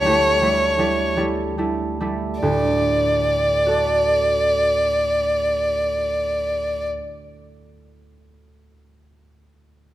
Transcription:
0.00 2.41 D2 soft
0.00 1.18 C#5 soft
0.06 0.40 G3 soft
0.06 0.41 A3 soft
0.06 0.42 E4 soft
0.42 0.77 G3 soft
0.42 0.78 A3 soft
0.42 0.78 E4 soft
0.78 1.16 G3 soft
0.78 1.16 A3 soft
0.78 1.16 E4 soft
1.17 1.57 G3 soft
1.17 1.57 A3 soft
1.17 1.58 E4 soft
1.58 2.00 G3 soft
1.58 2.00 A3 soft
1.58 2.01 E4 soft
2.01 2.48 G3 soft
2.01 5.91 A3 soft
2.01 2.48 E4 soft
2.41 6.97 D2 soft
2.41 6.97 A2 soft
2.41 6.86 D5 soft
3.66 7.58 F#4 soft
3.66 7.59 A4 soft
3.66 7.60 D5 soft

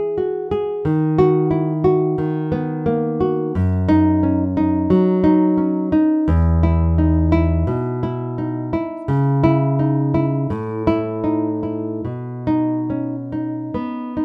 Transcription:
0.00 0.52 E4 medium
0.00 0.50 G#4 medium
0.18 0.85 F#4 medium
0.51 0.85 G#4 medium
0.85 2.15 D#3 medium
1.18 1.72 F#4 medium
1.51 2.51 E4 medium
1.84 2.87 F#4 medium
2.18 3.52 D#3 medium
2.52 3.55 B3 medium
2.86 3.55 A#3 medium
3.21 3.55 F#4 medium
3.55 4.86 F#2 medium
3.89 4.44 D#4 loud
4.23 5.23 C#4 medium
4.57 5.23 D#4 medium
4.90 5.92 F#3 medium
5.24 5.91 D#4 medium
5.57 6.28 C#4 medium
5.92 6.28 D#4 medium
6.28 7.63 E2 medium
6.63 7.19 E4 medium
6.98 8.03 D#4 medium
7.32 8.02 E4 medium
7.67 8.73 B2 medium
8.03 8.72 E4 medium
8.38 9.09 D#4 medium
8.73 9.09 E4 medium
9.08 10.46 C#3 medium
9.44 10.00 E4 medium
9.79 10.50 D#4 medium
10.14 10.50 E4 medium
10.50 12.00 A2 medium
10.87 11.48 E4 medium
11.24 12.04 D#4 medium
11.63 12.04 E4 medium
12.05 13.70 B2 medium
12.47 13.15 D#4 medium
12.90 14.17 C#4 soft
13.32 14.16 D#4 medium
13.74 14.24 B3 medium
14.17 14.24 D#4 medium

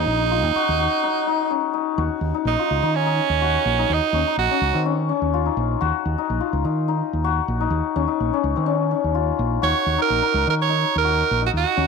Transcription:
0.00 1.50 C#4 medium
0.00 1.03 D#4 medium
0.00 1.52 D#4 medium
0.00 0.31 F4 medium
0.06 0.43 A#1 loud
0.31 0.62 F4 medium
0.43 0.52 D#2 loud
0.56 0.79 F#4 medium
0.69 0.87 D#2 loud
0.79 1.97 F#4 medium
1.03 1.27 D#4 medium
1.27 1.73 D#4 medium
1.50 4.14 C#4 medium
1.73 2.34 D#4 medium
1.98 2.08 D#2 loud
1.98 2.65 F#4 medium
2.21 2.31 D#2 medium
2.34 2.83 D#4 medium
2.45 2.55 A#1 medium
2.45 2.97 D#4 medium
2.59 3.48 F4 medium
2.71 2.80 C#2 medium
2.83 3.19 D#3 medium
2.83 3.06 D#4 medium
2.95 3.95 C#4 medium
3.06 3.78 D#4 medium
3.30 3.56 D#2 medium
3.42 5.40 F#4 medium
3.65 3.84 A#1 loud
3.79 4.27 D#4 medium
3.90 3.99 D#2 medium
3.90 4.38 D#4 loud
4.13 4.23 D#2 medium
4.13 4.51 C#4 medium
4.27 5.46 D#4 medium
4.37 4.47 A#1 medium
4.37 4.82 F#4 loud
4.51 4.80 C#4 medium
4.61 4.71 C#2 medium
4.74 5.10 D#3 medium
4.74 4.92 C4 medium
4.86 5.09 C#4 medium
5.09 7.95 C#4 medium
5.22 5.48 D#2 medium
5.34 5.87 F4 medium
5.46 6.18 D#4 medium
5.57 5.75 A#1 medium
5.81 5.91 D#2 loud
5.81 6.46 F#4 loud
6.06 6.15 D#2 medium
6.18 6.65 D#4 medium
6.30 6.39 A#1 medium
6.40 7.30 F4 medium
6.53 6.62 C#2 medium
6.64 7.01 D#3 medium
6.64 6.88 D#4 medium
6.88 7.60 D#4 medium
7.13 7.39 D#2 medium
7.24 9.21 F#4 medium
7.48 7.66 A#1 medium
7.61 8.07 D#4 medium
7.70 7.81 D#2 loud
7.96 8.05 D#2 medium
7.96 8.33 C#4 medium
8.08 9.98 D#4 medium
8.20 8.30 A#1 medium
8.33 8.62 C#4 medium
8.44 8.53 C#2 medium
8.56 8.93 D#3 medium
8.56 8.72 C4 medium
8.66 8.91 C#4 medium
8.91 11.76 C#4 medium
9.04 9.31 D#2 medium
9.15 9.68 F4 medium
9.39 9.57 A#1 loud
9.62 9.72 D#2 loud
9.62 11.04 F#4 loud
9.62 9.97 C#5 loud
9.86 9.96 D#2 medium
9.98 10.22 D#4 medium
9.98 10.45 A#4 loud
10.10 10.20 A#1 medium
10.22 10.46 D#4 medium
10.34 10.44 C#2 medium
10.46 10.84 D#3 medium
10.46 10.68 D#4 medium
10.50 10.55 A#4 medium
10.62 10.94 C#5 loud
10.69 11.41 D#4 medium
10.96 11.22 D#2 medium
10.96 11.41 A#4 loud
11.05 11.87 F#4 medium
11.31 11.49 A#1 medium
11.41 11.87 D#4 medium
11.46 11.51 F#4 medium
11.53 11.63 D#2 medium
11.53 11.87 F#4 medium
11.77 11.87 D#2 medium
11.77 11.87 C#4 medium

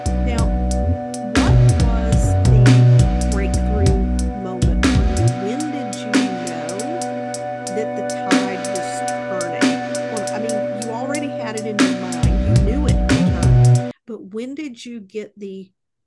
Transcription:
0.00 8.71 B3 medium
0.00 1.76 B4 medium
0.00 5.24 D5 medium
0.00 1.76 F#5 medium
0.06 0.29 B1 loud
0.06 closed hi-hat medium
0.28 0.38 C#2 loud
0.38 0.84 B1 loud
0.38 kick loud
0.38 closed hi-hat medium
0.71 closed hi-hat medium
0.82 0.92 F#2 loud
1.14 closed hi-hat medium
1.36 1.47 B1 loud
1.36 snare loud
1.36 closed hi-hat medium
1.47 1.70 B2 loud
1.47 kick loud
1.69 1.79 D2 loud
1.69 closed hi-hat medium
1.80 2.11 B1 loud
1.80 12.19 B4 medium
1.80 12.19 F#5 medium
1.80 kick loud
1.80 closed hi-hat medium
2.12 2.23 B1 loud
2.12 kick loud
2.12 closed hi-hat medium
2.23 2.44 F#2 loud
2.45 2.97 B2 loud
2.45 kick loud
2.45 closed hi-hat medium
2.67 snare loud
2.67 closed hi-hat medium
2.99 3.34 B1 loud
2.99 kick medium
2.99 closed hi-hat medium
3.21 closed hi-hat medium
3.32 3.44 A#1 loud
3.32 closed hi-hat medium
3.43 3.53 B1 loud
3.54 3.77 B1 loud
3.54 closed hi-hat medium
3.75 3.86 F#2 loud
3.86 4.28 B1 loud
3.86 kick loud
3.86 closed hi-hat medium
4.19 closed hi-hat medium
4.62 4.83 B1 loud
4.62 kick medium
4.62 closed hi-hat medium
4.84 4.94 B1 loud
4.84 snare loud
4.84 closed hi-hat medium
4.95 5.18 D2 loud
4.95 kick loud
5.17 5.27 B2 loud
5.17 closed hi-hat medium
5.28 13.91 D5 medium
5.28 closed hi-hat medium
5.60 closed hi-hat medium
5.93 closed hi-hat medium
6.14 snare loud
6.14 closed hi-hat medium
6.47 closed hi-hat medium
6.69 closed hi-hat medium
6.79 closed hi-hat medium
7.02 closed hi-hat medium
7.34 closed hi-hat medium
7.67 closed hi-hat medium
8.10 closed hi-hat medium
8.32 snare loud
8.32 closed hi-hat medium
8.65 closed hi-hat medium
8.75 13.91 B3 medium
8.75 closed hi-hat medium
9.08 closed hi-hat medium
9.41 closed hi-hat medium
9.62 snare loud
9.62 closed hi-hat medium
9.95 closed hi-hat medium
10.17 closed hi-hat medium
10.27 closed hi-hat medium
10.49 closed hi-hat medium
10.82 closed hi-hat medium
11.15 closed hi-hat medium
11.57 closed hi-hat medium
11.80 snare loud
11.80 closed hi-hat medium
12.12 closed hi-hat medium
12.23 12.47 B1 loud
12.23 13.91 B4 medium
12.23 13.91 F#5 medium
12.23 kick loud
12.23 closed hi-hat medium
12.45 12.55 B2 loud
12.56 12.66 B1 loud
12.56 kick loud
12.56 closed hi-hat medium
12.67 12.88 B1 loud
12.89 13.12 B1 loud
12.89 kick medium
12.89 closed hi-hat medium
13.10 13.28 F#3 loud
13.10 snare loud
13.10 closed hi-hat medium
13.27 13.42 B1 loud
13.43 13.74 B2 loud
13.43 kick loud
13.43 closed hi-hat medium
13.65 closed hi-hat medium
13.75 closed hi-hat medium

